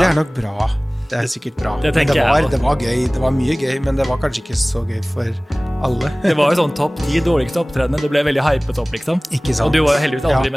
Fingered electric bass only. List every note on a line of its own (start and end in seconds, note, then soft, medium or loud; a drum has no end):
0.39 muted fingered electric bass stroke soft
0.60 1.02 G#1 medium
1.58 2.00 A1 loud
2.08 2.32 G1 medium
2.36 2.57 A#1 medium
2.57 2.98 G1 medium
3.06 3.47 F#1 loud
3.84 4.25 G#1 medium
4.54 4.78 F#1 medium
4.82 5.41 F#2 medium
5.52 6.17 F#1 medium
6.99 7.41 B1 loud
7.77 7.94 B1 medium
8.27 muted fingered electric bass stroke soft
8.47 8.89 A1 medium
9.46 9.87 B1 medium
10.23 10.40 A1 medium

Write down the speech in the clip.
Det er nok bra. Det er sikkert bra. det det var, det var gøy. Det var mye gøy, men det var kanskje ikke så gøy for alle. Det var jo sånn topp ti dårligste opptredener. Det ble veldig hypet opp, liksom. Ikke sant? Og du var jo heldigvis aldri Ja.